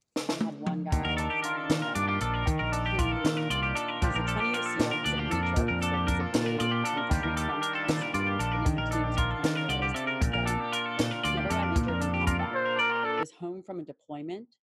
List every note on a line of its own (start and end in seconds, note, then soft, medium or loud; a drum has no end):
0.16 snare medium
0.29 snare medium
0.41 high tom medium
0.67 mid tom medium
0.92 1.03 D#2 medium
0.92 2.44 D#3 medium
0.92 kick medium
0.92 closed hi-hat medium
1.05 1.27 D#2 medium
1.05 1.16 A#4 medium
1.17 1.95 D4 medium
1.17 1.30 A4 medium
1.17 closed hi-hat medium
1.30 1.42 G4 medium
1.42 1.95 F4 soft
1.42 1.57 A#4 medium
1.42 closed hi-hat medium
1.57 1.82 A4 medium
1.69 2.44 A#2 medium
1.69 1.80 D#3 medium
1.69 snare medium
1.69 closed hi-hat medium
1.82 1.95 A#4 medium
1.95 2.17 G2 medium
1.95 2.09 D4 soft
1.95 2.07 D5 medium
1.95 closed hi-hat medium
2.07 2.47 F4 soft
2.07 2.21 G4 medium
2.21 2.43 A#1 medium
2.21 2.49 D4 medium
2.21 2.34 A4 medium
2.21 closed hi-hat medium
2.34 2.47 A#4 medium
2.46 3.98 D#3 medium
2.46 2.58 D#3 medium
2.46 kick medium
2.46 closed hi-hat medium
2.59 3.14 A#1 medium
2.59 2.72 A#4 medium
2.72 3.75 D4 medium
2.72 2.85 A4 medium
2.72 closed hi-hat medium
2.86 2.99 G4 medium
2.98 3.50 F4 medium
2.98 3.12 A#4 medium
2.98 kick medium
2.98 closed hi-hat medium
3.12 3.37 A4 medium
3.24 3.99 A#2 medium
3.24 3.46 D#3 medium
3.24 snare medium
3.24 closed hi-hat medium
3.37 3.50 A#4 medium
3.50 3.72 C2 medium
3.50 4.03 F4 soft
3.50 3.62 D5 medium
3.50 closed hi-hat medium
3.63 3.75 G4 medium
3.75 4.03 D4 soft
3.75 3.88 A4 medium
3.75 closed hi-hat medium
3.88 4.02 A#4 medium
4.02 4.13 A#1 medium
4.02 4.78 A#2 medium
4.02 7.10 F3 medium
4.02 4.28 D4 medium
4.02 4.53 F4 medium
4.02 7.13 G4 medium
4.02 kick medium
4.02 closed hi-hat medium
4.14 4.36 A#1 medium
4.14 4.27 A#4 medium
4.28 5.05 D4 medium
4.28 4.40 A4 medium
4.28 closed hi-hat soft
4.40 4.54 G4 medium
4.54 5.05 F4 medium
4.54 4.65 A#4 medium
4.54 closed hi-hat soft
4.66 4.91 A4 medium
4.79 5.53 A#2 medium
4.79 4.90 A#2 medium
4.79 snare medium
4.79 closed hi-hat medium
4.91 5.04 A#4 medium
5.04 5.27 D2 medium
5.04 5.19 D4 soft
5.04 5.18 D5 medium
5.04 closed hi-hat medium
5.17 5.57 F4 soft
5.17 5.31 G4 medium
5.31 5.53 F2 medium
5.31 5.83 D4 soft
5.31 5.42 A4 medium
5.31 closed hi-hat soft
5.43 5.56 A#4 medium
5.56 5.68 A#2 medium
5.56 6.31 A#2 medium
5.56 kick loud
5.56 closed hi-hat medium
5.68 6.24 F2 medium
5.68 5.81 A#4 medium
5.82 6.08 D4 medium
5.82 5.95 A4 medium
5.82 closed hi-hat medium
5.94 6.07 G4 medium
6.07 6.20 D4 medium
6.07 6.21 A#4 medium
6.07 kick medium
6.07 closed hi-hat medium
6.20 6.57 F4 soft
6.20 6.46 A4 medium
6.33 7.08 A#2 medium
6.33 6.56 A#2 medium
6.33 snare medium
6.33 closed hi-hat medium
6.46 6.60 A#4 medium
6.58 6.82 A#2 medium
6.58 7.12 F4 soft
6.58 6.73 D5 medium
6.58 closed hi-hat medium
6.71 6.85 G4 medium
6.84 7.11 D4 medium
6.84 6.98 A4 medium
6.84 closed hi-hat medium
6.97 7.11 A#4 medium
7.09 7.22 D#2 medium
7.09 8.62 D#3 medium
7.09 9.21 G3 medium
7.09 7.37 D4 medium
7.09 7.61 F4 soft
7.09 10.63 G4 medium
7.09 kick loud
7.09 closed hi-hat medium
7.23 7.46 D#2 medium
7.23 7.36 A#4 medium
7.37 7.61 D4 medium
7.37 7.50 A4 medium
7.37 closed hi-hat medium
7.49 7.63 G4 medium
7.61 7.73 D4 soft
7.61 7.75 A#4 medium
7.61 closed hi-hat medium
7.73 8.13 F4 soft
7.73 8.01 A4 medium
7.87 8.62 A#2 medium
7.87 8.00 D#3 medium
7.87 snare medium
7.87 closed hi-hat medium
8.01 8.14 A#4 medium
8.14 8.36 G2 medium
8.14 8.68 F4 soft
8.14 8.27 D5 medium
8.14 closed hi-hat medium
8.27 8.39 G4 medium
8.39 8.61 A#1 medium
8.39 8.68 D4 medium
8.39 8.52 A4 medium
8.39 closed hi-hat medium
8.52 8.65 A#4 medium
8.65 9.42 D#3 medium
8.65 8.77 D#3 medium
8.65 kick loud
8.65 closed hi-hat medium
8.78 9.32 A#1 medium
8.78 8.91 A#4 medium
8.91 10.45 D4 medium
8.91 9.04 A4 medium
8.91 closed hi-hat medium
9.04 9.17 G4 medium
9.17 10.72 F4 soft
9.17 9.30 A#4 medium
9.17 kick medium
9.17 closed hi-hat medium
9.30 9.56 A4 medium
9.43 9.68 D#3 medium
9.43 9.65 D#3 medium
9.43 snare medium
9.43 closed hi-hat medium
9.56 9.69 A#4 medium
9.69 9.91 C2 medium
9.69 9.94 D3 medium
9.69 9.82 D5 medium
9.69 closed hi-hat medium
9.82 9.94 G4 medium
9.94 10.20 C3 medium
9.94 10.07 A4 medium
9.94 closed hi-hat soft
10.07 10.20 A#4 medium
10.21 10.32 A#1 medium
10.21 10.98 A#2 medium
10.21 kick medium
10.21 closed hi-hat medium
10.33 10.55 A#1 medium
10.33 10.46 A#4 medium
10.45 11.49 D4 medium
10.45 10.60 A4 medium
10.45 closed hi-hat medium
10.60 10.73 G4 medium
10.72 11.24 F4 soft
10.72 10.85 A#4 medium
10.72 closed hi-hat medium
10.85 11.11 A4 medium
10.98 11.75 A#2 medium
10.98 11.10 A#2 medium
10.98 snare medium
10.98 closed hi-hat medium
11.11 11.23 A#4 medium
11.23 11.46 D2 medium
11.23 12.27 F4 medium
11.23 11.37 D5 medium
11.23 closed hi-hat medium
11.37 11.50 G4 medium
11.50 11.72 F2 medium
11.50 12.00 D4 medium
11.50 11.62 A4 medium
11.50 closed hi-hat medium
11.62 11.75 A#4 medium
11.76 12.50 A#2 medium
11.76 11.87 A#2 medium
11.76 kick loud
11.76 closed hi-hat medium
11.88 12.42 F2 medium
11.88 12.02 A#4 medium
12.01 12.75 D4 medium
12.01 12.13 A4 medium
12.01 closed hi-hat medium
12.14 12.26 G4 medium
12.27 12.76 F4 medium
12.27 12.39 A#4 medium
12.27 kick medium
12.27 closed hi-hat medium
12.39 12.65 A4 medium
12.51 13.23 A#2 medium
12.51 12.82 C5 medium
12.66 12.78 A#4 medium
12.76 12.90 D4 medium
12.76 13.06 A#4 medium
12.76 12.91 D5 medium
12.90 13.23 F4 soft
12.90 13.04 G4 medium
13.03 13.23 D4 soft
13.03 13.23 A4 medium
13.03 13.18 A4 medium
13.18 13.23 A#4 medium